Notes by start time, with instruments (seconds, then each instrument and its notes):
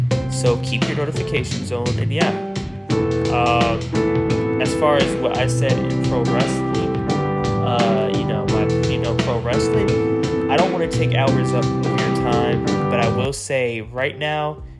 0.11 fingered electric bass C2, nylon-string guitar C4 C5, kick, closed hi-hat
0.32 closed hi-hat
0.46 kick, closed hi-hat
0.67 closed hi-hat
0.82 snare, closed hi-hat
1.14 nylon-string guitar A3 A4, kick, closed hi-hat
1.36 kick
1.51 fingered electric bass G1, closed hi-hat
1.86 fingered electric bass A1, kick, closed hi-hat
2.20 nylon-string guitar G3 G4, snare, closed hi-hat
2.56 fingered electric bass G1, kick, closed hi-hat
2.89 fingered electric bass E1, grand piano E3 A3 B3 A4, kick, closed hi-hat
3.11 closed hi-hat
3.25 kick, closed hi-hat
3.46 closed hi-hat
3.61 snare, closed hi-hat
3.81 closed hi-hat
3.93 grand piano E3 A3 B3 A4, kick, closed hi-hat
4.16 kick
4.28 fingered electric bass A1, grand piano E3 B3 C4 A4, kick, closed hi-hat
4.64 fingered electric bass G1, grand piano E3 B3 C4 A4, kick, closed hi-hat
5.00 snare, closed hi-hat
5.35 fingered electric bass B1, kick, closed hi-hat
5.69 fingered electric bass C2, grand piano E3 G3 C4 G4, nylon-string guitar C4 C5, kick, closed hi-hat
5.90 closed hi-hat
6.04 kick, closed hi-hat
6.25 grand piano E3 G3 C4 G4, closed hi-hat
6.40 snare, closed hi-hat
6.73 nylon-string guitar A3 A4, kick, closed hi-hat
6.95 kick
7.06 fingered electric bass G1, grand piano D3 G3 B3 G4, closed hi-hat
7.44 fingered electric bass A1, kick, closed hi-hat
7.77 grand piano D3 G3 B3 G4, nylon-string guitar G3 G4, snare, closed hi-hat
8.11 fingered electric bass G1, grand piano D3 G3 B3 G4, kick, closed hi-hat
8.48 fingered electric bass E1, grand piano E3 A3 B3 A4, kick, closed hi-hat
8.70 closed hi-hat
8.83 kick, closed hi-hat
9.04 closed hi-hat
9.19 snare, closed hi-hat
9.51 grand piano E3 A3 B3 A4, kick, closed hi-hat
9.74 kick
9.86 fingered electric bass A1, grand piano E3 B3 C4 A4, kick, closed hi-hat
10.22 fingered electric bass G1, grand piano E3 B3 C4 A4, kick, closed hi-hat
10.58 snare, closed hi-hat
10.93 fingered electric bass B1, kick, closed hi-hat
11.27 fingered electric bass C2, grand piano E3 G3 C4 G4, nylon-string guitar C4 C5, kick, closed hi-hat
11.49 closed hi-hat
11.62 kick, closed hi-hat
11.83 grand piano E3 G3 C4 G4, closed hi-hat
11.98 snare, closed hi-hat
12.31 nylon-string guitar A3 A4, kick, closed hi-hat
12.53 kick
12.64 fingered electric bass G1, grand piano D3 G3 B3 G4, closed hi-hat
13.02 fingered electric bass A1, kick, closed hi-hat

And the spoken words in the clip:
So keep your notifications on, and yeah. Um, as far as what I said in pro wrestling, uh, you know, my opinion on pro wrestling, I don't want to take hours up of your time, but I will say right now